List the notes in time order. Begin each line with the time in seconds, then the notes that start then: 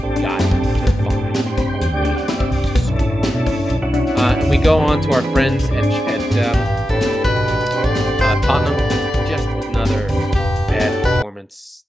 0.03 A1 C4 D4 G4 A4
0.16 D4, closed hi-hat
0.28 snare
0.39 F#2 E4, snare, closed hi-hat
0.51 C4, kick
0.63 A1, open hi-hat
0.75 kick
0.87 G1 B3, kick, closed hi-hat
0.98 A2 C4 D4 G4 A4
1.10 kick, closed hi-hat
1.34 snare, closed hi-hat
1.45 C4 D4 G4 C5
1.57 C4 B5, kick, snare, closed hi-hat
1.70 G5
1.81 E2 G5, closed hi-hat
1.93 D2 C4 D4 G4 D5
2.05 D4, closed hi-hat
2.16 F#5, snare
2.28 E4 E5, snare, closed hi-hat
2.40 C4, muted fretless electric bass stroke, kick
2.51 C2 D5, open hi-hat
2.64 muted fretless electric bass stroke, kick
2.75 B1 B3, kick, closed hi-hat
2.87 C#4 D4 E4 A4
2.99 A1, kick, closed hi-hat
3.23 snare, closed hi-hat
3.34 B2 C#4 D4 E4 A4
3.46 C#4, kick, open hi-hat
3.57 muted fretless electric bass stroke
3.70 B1, closed hi-hat
3.82 B1 C#4 D4 E4 F#4
3.94 D4, closed hi-hat
4.06 snare
4.17 G#2 E4, snare, closed hi-hat
4.29 C#4, kick
4.41 D2, open hi-hat
4.53 kick
4.64 E2 B3, kick, closed hi-hat
4.77 E3 C4 D4 G#4 B4
4.88 kick, closed hi-hat
5.12 snare, closed hi-hat
5.24 C4 D4 G#4 B4
5.35 C4, kick, closed hi-hat
5.48 snare
5.59 B1, closed hi-hat
5.71 G#2 C4 D4 G#4 D5
5.83 D4, closed hi-hat
5.96 snare
6.07 E4, snare
6.18 C4, muted fretless electric bass stroke, snare
6.30 G#2, snare
6.42 muted fretless electric bass stroke, snare
6.54 A1 G2 G4, kick, closed hi-hat
6.66 closed hi-hat
6.77 closed hi-hat
6.89 A1 A2 C4 D4 G4 A4 B4, kick, closed hi-hat
7.01 A3 D4 G4 B4, snare, closed hi-hat
7.13 muted fretless electric bass stroke, closed hi-hat
7.24 A1 B2 B4, kick, closed hi-hat
7.36 closed hi-hat
7.48 A1, closed hi-hat
7.61 closed hi-hat
7.71 C4 D4 G4 C5, muted fretless electric bass stroke, closed hi-hat
7.84 A1 D3 D5, kick, closed hi-hat
7.95 snare, closed hi-hat
8.07 closed hi-hat
8.19 G1 C3 C5, kick, open hi-hat
8.31 closed hi-hat
8.43 E2 B2 B4, kick, closed hi-hat
8.55 C4 D4 G4 A4, closed hi-hat
8.66 D3 C4 D4 G4 B4 D5, closed hi-hat
8.79 A1, kick, closed hi-hat
8.90 snare, closed hi-hat
9.02 muted fretless electric bass stroke, closed hi-hat
9.14 A1 C4 D4 G4 B4, kick, closed hi-hat
9.26 muted fretless electric bass stroke, closed hi-hat
9.38 A1, closed hi-hat
9.62 closed hi-hat
9.74 G1, kick
9.85 snare, closed hi-hat
9.98 closed hi-hat
10.09 E2 C4 D4 G4 B4, kick, open hi-hat
10.21 snare, closed hi-hat
10.32 E1 G2 G4, kick, closed hi-hat
10.44 closed hi-hat
10.56 closed hi-hat
10.68 E1 A2 D4 F#4 G4 A4, kick, closed hi-hat
10.80 D4 F#4 G4 A4, snare, closed hi-hat
10.91 muted fretless electric bass stroke, closed hi-hat
11.04 E1 B2 B4, kick, closed hi-hat
11.16 closed hi-hat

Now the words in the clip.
Got to find a way to score. Uh, and we go on to our friends at at um, uh, Tottenham. Just another bad performance.